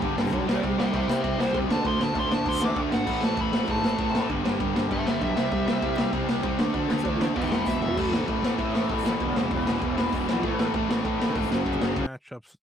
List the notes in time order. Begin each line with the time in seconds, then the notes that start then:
Already playing: G5
0.02 G1 G2 D3 G3, kick, ride
0.17 G1 G2 D3 G3, snare
0.31 B1 G2 D3 G3, kick, ride
0.47 C2 C3 G3 C4, snare
0.62 C2 C3 G3 C4, kick, ride
0.78 C2 C3 G3 C4 E5 G5, snare
0.93 C2 C3 G3 C4 E5 G5, kick, ride
1.07 C2 C3 G3 C4 C5 E5, snare
1.22 C2 C3 G3 C4 C5 E5, kick, ride
1.37 C2 C3 G3 C4 C5, snare
1.53 C2 C3 G3 C4, kick, ride
1.68 D2 D3 A3 D4, snare
1.72 A5
1.83 D2 D3 A3 D4, kick, ride
1.87 C6
1.98 D2 D3 A3 D4, snare
2.03 A5
2.14 D2 D3 A3 D4, kick, ride
2.19 C6
2.29 D2 D3 A3 D4, snare
2.34 A5
2.44 D2 D3 A3 D4, kick, ride
2.49 C6
2.60 D2 D3 A3 D4, snare
2.65 D6
2.76 D2 D3 A3 D4, kick, ride
2.90 G#1 D3 A3 D4 F#5, snare
3.06 A1 A2 E3 A3, kick, crash
3.21 A1 A2 E3 A3, snare
3.25 A5
3.37 A1 A2 E3 A3, kick, ride
3.41 B5
3.52 A1 A2 E3 A3, snare
3.67 A1 A2 E3 A3 A5, kick, ride
3.83 A1 A2 E3 A3, snare
3.98 A1 A2 E3 A3, kick, ride
4.14 A1 A2 E3 A3, snare
4.28 G1 G2 D3 G3, kick, ride
4.43 G1 G2 D3 G3, snare
4.59 G1 G2 D3 G3, kick, ride
4.73 G1 G2 D3 G3, snare
4.89 G1 G2 D3 G3 E5 A5, kick, ride
5.05 G1 G2 D3 G3 E5 G5, snare
5.20 B1 G2 D3 G3 E5, kick, ride
5.36 C2 C3 G3 C4, snare
5.51 C2 C3 G3 C4, kick, ride
5.66 C2 C3 G3 C4, snare
5.82 C2 C3 G3 C4, kick, ride
5.96 C2 C3 G3 C4, snare
6.12 C2 C3 G3 C4, kick, ride
6.27 C2 C3 G3 C4, snare
6.43 C2 C3 G3 C4, kick, ride
6.58 D2 D3 A3 D4, snare
6.74 D2 D3 A3 D4, kick, ride
6.90 D2 D3 A3 D4, snare
7.05 D2 D3 A3 D4, kick, ride
7.19 D2 D3 A3 D4, snare
7.35 E1 E2 B2 E3 E5 G5, kick, ride
7.50 E1 E2 B2 E3 E5 G5, snare
7.66 E1 E2 B2 E3 E5, kick, snare
7.80 E1 E2 B2 E3, floor tom
7.97 A1 A2 E3 A3, kick, crash
8.11 A1 A2 E3 A3, snare
8.27 A1 A2 E3 A3, kick, ride
8.42 A1 A2 E3 A3, snare
8.59 A2 E3 A3, kick, ride
8.74 A2 E3 A3, snare
8.89 A1 A2 E3 A3, kick, ride
9.03 A1 A2 E3 A3, snare
9.20 E1 E2 B2 E3, kick, ride
9.34 E1 E2 B2 E3, snare
9.51 E1 E2 B2 E3, kick, ride
9.67 E2 B2 E3, snare
9.81 E1 E2 B2 E3, kick, ride
9.96 E2 B2 E3, snare
10.12 E1 E2 B2 E3, kick, ride
10.28 B1 E2 B2 E3, snare
10.43 A1 A2 E3 A3, kick, ride
10.58 A1 A2 E3 A3, snare
10.74 A1 A2 E3 A3, kick, ride
10.89 A1 A2 E3 A3, snare
11.04 A2 E3 A3, kick, ride
11.19 A2 E3 A3, snare
11.35 G#1 A2 E3 A3, kick, ride
11.50 F#1 F#2 C#3 F#3, snare
11.65 F#1 F#2 C#3 F#3, kick, ride
11.80 F#1 F#2 C#3 F#3, snare
11.96 F#1 F#2 C#3 F#3, kick, ride